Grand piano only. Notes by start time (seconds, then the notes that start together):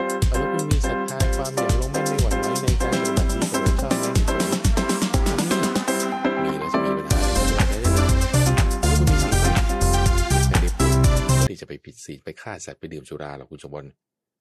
Already playing: G3 C4 F4 C5
0.34 G3 C4 F4 C5
0.83 G3 C4 F4 C5
1.20 G3 C4 F4 C5
1.57 G3 C4 F4 D5
1.94 G3 C4 F4 C5
2.31 G3 C4 F4 C5
2.80 G3 C4 F4 C5
2.92 G3 C4 E4 C5
3.54 G3 C4 E4 C5
3.91 G3 C4 E4 D5
4.28 G3 C4 E4 C5
4.77 G3 C4 E4 C5
5.14 G3 C4 E4 G4
5.50 G3 C4 E4 C5
5.87 G3 C4 E4 C5 E5
6.12 G5
6.24 G3 C4 E4 C5
6.37 G5
6.62 C6
6.74 G3 C4 E4 D5
7.11 G3 C4 F4
7.84 G3 C4 E4
8.46 G3 C4 F4
9.07 G3 C4 D4
9.44 G3 C4 F4
9.69 G3 C4 F4
10.79 G3 C4 E4